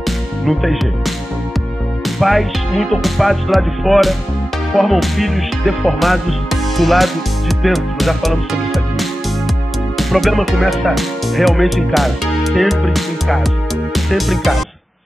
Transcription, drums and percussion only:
0.07 snare
0.81 kick
1.06 snare
1.56 kick
2.05 snare
2.55 kick
3.04 snare
3.54 kick
4.03 snare
5.02 snare
5.52 kick
6.02 snare
6.51 kick, closed hi-hat, crash
6.76 closed hi-hat
7.01 snare, closed hi-hat
7.26 open hi-hat
7.51 kick, closed hi-hat
7.75 closed hi-hat
8.00 snare, closed hi-hat
8.25 closed hi-hat
8.50 closed hi-hat
8.74 kick, closed hi-hat
8.99 snare, closed hi-hat
9.24 open hi-hat
9.49 kick, closed hi-hat
9.74 closed hi-hat
9.98 snare, closed hi-hat
10.23 closed hi-hat
10.48 kick, closed hi-hat
10.73 closed hi-hat
10.97 snare, closed hi-hat
11.22 open hi-hat
11.47 kick, closed hi-hat
11.72 closed hi-hat
11.97 snare, closed hi-hat
12.22 closed hi-hat
12.46 closed hi-hat
12.71 closed hi-hat
12.96 snare, closed hi-hat
13.21 closed hi-hat
13.46 kick, closed hi-hat
13.70 closed hi-hat
13.95 snare, closed hi-hat
14.20 open hi-hat
14.45 kick, closed hi-hat, crash

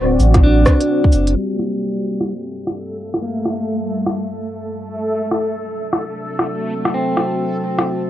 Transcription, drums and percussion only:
0.20 cabasa
0.34 kick, cross-stick, closed hi-hat
0.66 kick, cross-stick, cabasa
0.81 closed hi-hat
1.04 kick
1.12 cabasa
1.27 closed hi-hat
1.36 crash
1.59 cross-stick
2.21 cross-stick
2.67 cross-stick
3.14 cross-stick
3.46 cross-stick
4.06 cross-stick
5.31 cross-stick
5.93 cross-stick
6.39 cross-stick
6.85 cross-stick
7.17 cross-stick
7.79 cross-stick

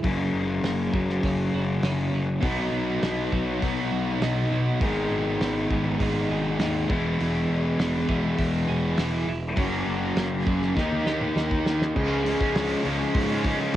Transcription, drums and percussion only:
0.04 kick, open hi-hat
0.63 snare, open hi-hat
0.93 kick
1.09 snare
1.23 kick, open hi-hat
1.83 snare, open hi-hat
2.43 kick, open hi-hat
3.03 snare, open hi-hat
3.32 kick
3.62 kick, open hi-hat
4.22 snare, open hi-hat
4.81 kick, open hi-hat
5.41 snare, open hi-hat
5.71 kick
6.00 kick, open hi-hat
6.59 snare, open hi-hat
6.90 kick
7.20 open hi-hat
7.79 snare, open hi-hat
8.09 kick
8.39 kick, open hi-hat
8.98 snare, open hi-hat
9.57 kick, open hi-hat
10.17 snare, open hi-hat
10.47 kick
10.62 snare
10.77 kick, snare
10.92 high tom
11.06 snare
11.21 mid tom
11.37 snare
11.51 kick
11.66 snare
11.82 snare
11.96 kick, crash
12.26 open hi-hat
12.40 kick
12.55 snare, open hi-hat
12.85 open hi-hat
13.14 kick, open hi-hat
13.44 kick, open hi-hat

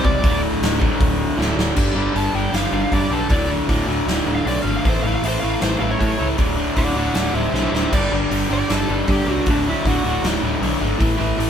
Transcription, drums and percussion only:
0.05 kick
0.24 kick, open hi-hat
0.63 snare, open hi-hat
0.82 kick
1.01 kick, open hi-hat
1.41 snare
1.59 snare
1.76 kick, crash
2.16 open hi-hat
2.54 snare, open hi-hat
2.92 kick, open hi-hat
3.29 kick, open hi-hat
3.69 kick, open hi-hat
4.08 snare, open hi-hat
4.47 open hi-hat
4.85 kick, open hi-hat
5.23 open hi-hat
5.61 snare, open hi-hat
6.01 kick, open hi-hat
6.38 kick, open hi-hat
6.76 kick, open hi-hat
7.14 snare, open hi-hat
7.55 snare
7.75 snare
7.93 kick, crash
8.31 open hi-hat
8.69 snare, open hi-hat
9.07 kick, open hi-hat
9.46 kick, open hi-hat
9.86 kick, open hi-hat
10.24 snare, open hi-hat
10.63 open hi-hat
11.00 kick, open hi-hat
11.40 open hi-hat

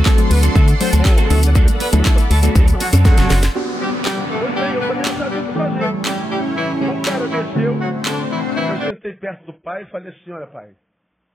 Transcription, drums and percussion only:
0.06 kick, snare, clap, shaker
0.18 closed hi-hat, shaker
0.31 open hi-hat, shaker
0.43 closed hi-hat, shaker
0.56 kick, shaker
0.68 closed hi-hat, shaker
0.81 open hi-hat, shaker
0.93 closed hi-hat, shaker
1.05 kick, snare, clap, shaker
1.18 closed hi-hat, shaker
1.30 open hi-hat, shaker
1.43 closed hi-hat, shaker
1.55 kick, shaker
1.68 closed hi-hat, shaker
1.80 open hi-hat, shaker
1.93 closed hi-hat, shaker
2.05 kick, snare, clap, shaker
2.18 closed hi-hat, shaker
2.31 open hi-hat, shaker
2.43 closed hi-hat, shaker
2.55 kick, shaker
2.68 closed hi-hat, shaker
2.80 open hi-hat, shaker
2.93 closed hi-hat, shaker
3.05 kick, snare, shaker
3.18 snare, closed hi-hat, shaker
3.30 snare, open hi-hat, shaker
3.43 snare, closed hi-hat, shaker
4.05 snare, clap
5.05 snare, clap
6.05 snare, clap
7.05 snare, clap
8.06 snare, clap

